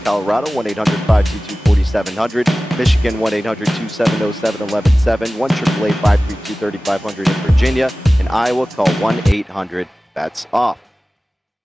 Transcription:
0.05 open hi-hat, maracas
0.46 open hi-hat, triangle, maracas
0.69 closed hi-hat, maracas
0.85 snare, open hi-hat, maracas
1.09 kick, triangle
1.26 open hi-hat, maracas
1.49 closed hi-hat, triangle, maracas
1.66 kick, open hi-hat, maracas
2.06 open hi-hat, maracas
2.30 maracas
2.46 snare, open hi-hat, maracas
2.71 snare
2.85 kick, open hi-hat, triangle, maracas
3.09 maracas
3.26 open hi-hat, maracas
3.65 snare, open hi-hat, maracas
3.89 maracas
4.05 snare, open hi-hat, maracas
4.45 open hi-hat, maracas
4.69 closed hi-hat, maracas
4.85 kick, open hi-hat, maracas
5.25 open hi-hat, maracas
5.49 snare, maracas
5.65 snare, open hi-hat, maracas
5.90 snare
6.05 kick, open hi-hat, maracas
6.30 maracas
6.45 open hi-hat, maracas
6.85 open hi-hat, triangle, maracas
7.08 closed hi-hat, maracas
7.25 snare, open hi-hat, maracas
7.48 kick, triangle
7.65 open hi-hat, maracas
7.89 closed hi-hat, triangle, maracas
8.06 kick, open hi-hat, maracas
8.46 open hi-hat, maracas
8.71 maracas
8.85 snare, open hi-hat, maracas
9.10 snare
9.26 kick, open hi-hat, triangle, maracas

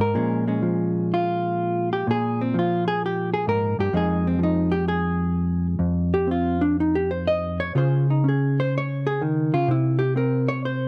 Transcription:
Already playing: G#3
0.00 G#2 A#4
0.14 A#2 F3 G#3 C#4
0.48 G#3 C#4
0.62 F3
1.14 F4
1.93 G4
2.07 A#2 G#4
2.41 C4
2.54 F3
2.59 F4
2.88 G#4
3.06 G4
3.34 G#4
3.47 G#2 A#4
3.79 G2 G4
3.93 F2 F3 G#3 D#4 G#4
4.27 C4
4.39 F3
4.43 D#4
4.72 G4
4.88 G#4
5.79 F2
6.14 G4
6.27 C4
6.31 F4
6.61 D4
6.80 D#4
6.95 G4
7.11 C5
7.27 D#5
7.60 C#5
7.75 C#3 C#4 F4 G#4 C5
8.10 D#4
8.24 C#4
8.29 G#4
8.60 C5
8.78 C#5
9.07 G#4
9.22 D#3
9.54 C#3 F4
9.68 C3 E4
9.99 G4
10.16 C4 A#4
10.48 C#5
10.65 C5

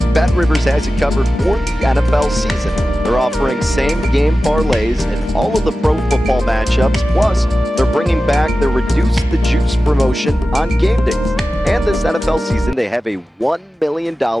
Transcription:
Already playing: D3 G#3 A#3 F4 D5
0.00 A#1 G#3 A#3 D4 F4 A#4, low conga, shaker
0.15 closed hi-hat, high bongo, shaker
0.28 kick, closed hi-hat, shaker
0.42 A#1, closed hi-hat, high conga, shaker
0.53 G#3 A#3 D4 F4 A#4, finger snap, high bongo, low conga, shaker
0.71 closed hi-hat, shaker
0.83 F1, closed hi-hat, shaker
0.98 closed hi-hat, high conga, low conga, shaker
1.08 A#1 G#3 A#3 D4 F4 A#4, high bongo, shaker
1.26 closed hi-hat, shaker
1.34 G3 A#3
1.39 D#1 D4 D#4 A#4, kick, shaker
1.53 high bongo
1.67 closed hi-hat, claves, shaker
1.82 A#1, high conga, claves, shaker
1.95 C5, shaker
2.08 high bongo
2.20 D#1 G3 A#3 D4 D#4 A#4, closed hi-hat, shaker
2.36 high conga, shaker
2.49 D5, finger snap, kick, high bongo, shaker
2.64 D#1, low conga
2.75 G3 A#3 D4 D#4 A#4, kick, closed hi-hat, shaker
2.93 shaker
3.05 D#1, high bongo, shaker
3.21 shaker
3.31 D#1 G3 A#3 D4 D#4 A#4, closed hi-hat, shaker
3.35 A#4
3.48 high bongo, shaker
3.57 G3 A#3 D4
3.61 D#1 D#4 A#4, kick, shaker
3.89 closed hi-hat, claves, shaker
4.03 A#1, high bongo, high conga, claves, shaker
4.18 shaker
4.42 D#1 G3 A#3 D4 D#4, closed hi-hat, high bongo, low conga, shaker
4.46 A#4
4.58 high conga, shaker
4.72 finger snap, kick, shaker
4.87 D#1
4.98 G3 A#3 D4 D#4 A#4, closed hi-hat, high bongo, low conga, shaker
5.16 shaker
5.27 D#1, high conga, shaker
5.42 high bongo, low conga, shaker
5.54 D#1 G3 A#3 D4 D#4 A#4, closed hi-hat, high conga, shaker
5.71 shaker
5.80 G#3 A#3 D4
5.84 A#1 F4 G#4 A#4, kick, shaker
5.98 high bongo
6.11 closed hi-hat, claves, shaker
6.25 F1, high conga, claves, shaker
6.39 C5, high bongo, shaker
6.65 A#1 G#3 A#3 D4 F4 A#4, closed hi-hat, shaker
6.82 high conga, shaker
6.94 D5, finger snap, kick, high bongo, shaker
7.09 A#1, low conga
7.20 G#3 A#3 D4 F4, kick, closed hi-hat, shaker
7.24 A#4
7.37 high bongo, shaker
7.50 A#1 D5, shaker
7.65 shaker
7.75 A#1 G#3 A#3 D4 F4 A#4, closed hi-hat, shaker
7.93 high bongo, shaker
8.02 A#1 G#3 A#3 D4 C5, kick
8.06 F4 A#4, shaker
8.33 A#4, closed hi-hat, high bongo, claves, shaker
8.48 F1, high conga, claves, shaker
8.62 shaker
8.87 A#1 G#3 A#3 D4 F4 A#4, closed hi-hat, high bongo, low conga, shaker
9.03 high conga, shaker
9.17 finger snap, kick, shaker
9.31 A#1, high bongo
9.42 G#3 A#3 D4 F4 A#4, closed hi-hat, low conga, shaker
9.60 shaker
9.72 A#1, high conga, shaker
9.86 high bongo, low conga, shaker
9.98 G#1 G#3 A#3 D4 F4, closed hi-hat, high conga, shaker
10.02 A#4
10.15 shaker
10.24 G3 A#3 D4
10.28 D#1 D#4 A#4, kick, shaker
10.42 high bongo
10.55 closed hi-hat, claves, shaker
10.70 A#1, high conga, claves, shaker
10.83 C5, shaker
10.98 high bongo
11.08 D#1 G3 A#3 D4 D#4 A#4, closed hi-hat, shaker
11.25 high conga, shaker
11.38 D5, finger snap, kick, high bongo, shaker
11.53 D#1, low conga
11.64 G3 A#3 D4 D#4 A#4, kick, closed hi-hat, shaker
11.82 shaker
11.94 D#1, high bongo, shaker
12.10 shaker
12.20 D#1 G3 A#3 D4 D#4 A#4, closed hi-hat, shaker
12.37 high bongo, shaker
12.47 D#1 G3 A#3 D4, kick, shaker
12.53 D#4 A#4

